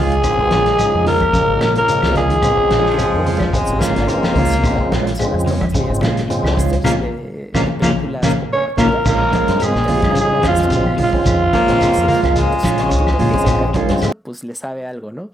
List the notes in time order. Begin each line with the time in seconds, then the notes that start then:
Already playing: C#2 D#3 G#3 C#4 F4
0.00 G#3 G#4
0.12 closed hi-hat
0.23 A#1 C#3 D#3 F3 G#3 C4, kick, closed hi-hat, claves, shekere
0.39 kick
0.51 A#1 F3 G#3 C#4 F4, snare, closed hi-hat, high conga, shekere
0.66 snare, closed hi-hat
0.78 C#3 F3 G#3 D#4, closed hi-hat, high conga, claves, shekere
0.95 F2
1.05 F3 G#3 A#3 C#4 F4 A#4, snare, open hi-hat, low conga, shekere
1.20 kick, closed hi-hat, high conga, claves
1.33 C#3 F3 G#3 A#3, kick, snare, closed hi-hat, high conga, shekere
1.48 G#1
1.59 A#2 F3 G#3 C#4, snare, closed hi-hat, high conga, claves, shekere
1.76 A#3 C#4 F4 A#4, closed hi-hat
1.87 C#3 F3 G#3 A#3, closed hi-hat, shekere
2.02 C#2 C#4 F4, snare, high conga, claves
2.14 F3 G#3 C#4 F4 G#4, kick, snare, closed hi-hat, low conga, shekere
2.30 closed hi-hat
2.41 A#1 C#3 D#3 F3 G#3 C4, kick, closed hi-hat, low conga, claves, shekere
2.58 kick
2.70 A#1 F3 G#3 C#4 F4, snare, closed hi-hat, high conga, shekere
2.86 snare
2.97 C#3 F3 G#3 C4, closed hi-hat, high conga, claves, shekere
3.14 F2
3.26 F3 G#3 C#4 F4, open hi-hat, low conga, shekere
3.39 kick, snare, closed hi-hat, high conga, claves
3.53 C#3 F3 G#3 C4, muted clean electric guitar stroke, kick, closed hi-hat, shekere
3.69 G#1
3.79 F3 G#3 A#3 C#4 F4, kick, snare, closed hi-hat, high conga, claves, shekere
3.96 G#1 C#4 F4, snare, closed hi-hat
4.07 C#3 F3 G#3 A#3 C4, closed hi-hat, shekere
4.23 C#4 F4, muted fingered electric bass stroke, snare, high conga, claves
4.36 C#2 D#3 G#3 C#4 F4, kick, open hi-hat, high conga, low conga, shekere
4.51 closed hi-hat
4.63 A#1 C#3 D#3 F3 G#3 C4, kick, closed hi-hat, low conga, claves, shekere
4.78 kick
4.92 A#1 F3 G#3 C#4 F4, snare, closed hi-hat, high conga, shekere
5.07 snare, closed hi-hat
5.19 C#3 F3 G#3 C4, closed hi-hat, claves, shekere
5.34 F2
5.46 F3 G#3 C#4, open hi-hat, low conga, shekere
5.61 kick, closed hi-hat, high conga, claves
5.74 C#3 F3 G#3 C4, kick, closed hi-hat, shekere
5.90 G#1
6.01 A#2 F3 G#3 C#4 F4, snare, closed hi-hat, high conga, claves, shekere
6.17 snare, closed hi-hat
6.28 C#3 F3 G#3 C4, closed hi-hat, shekere
6.43 C#2, snare, high conga, claves
6.56 D#3 G#3 C#4 F4, kick, closed hi-hat, high conga, low conga, shekere
6.73 closed hi-hat
6.84 A#1 A#2 C#3 F3 G#3 A#3 C#4 F4, kick, snare, high conga, claves, shekere
7.54 A#1 A#2 C#3 F3 G#3 A#3 C#4 F4, kick, snare, high conga, claves, shekere
7.82 A#1 A#2 C#3 F3 G#3 A#3 C#4 F4, kick, snare, high conga, claves, shekere
8.22 A#1 A#2 C#3 F3 G#3 A#3 C#4 F4, kick, snare, high conga, claves, shekere
8.53 C#4 C#5
8.77 A#1 A#2 C#3 F3 G#3 A#3 C#4 F4 A#4, kick, snare, high conga, claves, shekere
8.83 A#3
9.05 A#1 D#3 G#3 C#4 F4 A#4, kick, crash, low conga, claves, shekere
9.11 A#3
9.31 F3 G#3 C#4 F4, kick, snare, closed hi-hat, high conga, shekere
9.48 G2 C#3 F3 G#3 C4, snare, closed hi-hat
9.59 G#3, muted fingered electric bass stroke, closed hi-hat, claves, shekere
9.64 G#3 G#4
9.75 A#1, snare
9.88 F3 G#3 C#4 F4, open hi-hat, low conga, shekere
10.02 G2 C#3 F3 C#4 D#4 F4 G#4, kick, snare, closed hi-hat, high conga, claves
10.14 C#3, closed hi-hat, high conga, shekere
10.21 G#3 G#4
10.42 F2 F3 G#3 C#4 F4, kick, snare, closed hi-hat, high conga, claves, shekere
10.48 F3 F4
10.58 C#3 F3 G#3 C4, snare, closed hi-hat
10.70 A#1 C#3, kick, snare, closed hi-hat, shekere
10.85 high conga, claves
10.97 A#1 D#3 G#3 C#4 F4, open hi-hat, high conga, low conga, shekere
11.03 F3 F4
11.13 C#3 F3 G#3 C4 C#4 F4, kick
11.25 F2 D#3, kick, snare, closed hi-hat, claves, shekere
11.53 F3 G#3 A#3 C#4 F4, kick, snare, closed hi-hat, high conga, shekere
11.68 A#1 C#3 F3 G#3 C4, snare, closed hi-hat
11.80 muted clean electric guitar stroke, muted fingered electric bass stroke, snare, closed hi-hat, low conga, claves, shekere
11.98 F2
12.08 F3 G#3 A#3 F4, muted fingered electric bass stroke, open hi-hat, low conga, shekere
12.23 C#2 C#3 F3 G#3 A#3 C#4 F4, kick, snare, closed hi-hat, high conga, claves
12.36 C#3 G#3, snare, closed hi-hat, shekere
12.63 A#1 F3 G#3 C#4 F4, kick, snare, closed hi-hat, high conga, claves, shekere
12.78 C#3 F3 G#3 C#4, snare, closed hi-hat
12.90 C#2 C#3 G#3, kick, closed hi-hat, shekere
13.07 snare, high conga, claves
13.18 A#2 D#3 G#3 C#4 F4, open hi-hat, high conga, low conga, shekere
13.34 C#3 F3 G#3 C4 C#4 F4, kick, closed hi-hat
13.45 A#1 D#3, kick, snare, closed hi-hat, claves, shekere
13.74 F3 G#3 C#4 F4, kick, closed hi-hat, high conga, shekere
13.89 G2 C#3 F3 G#3 C4, snare, closed hi-hat
14.01 G#3, muted fingered electric bass stroke, snare, closed hi-hat, high conga, low conga, claves, shekere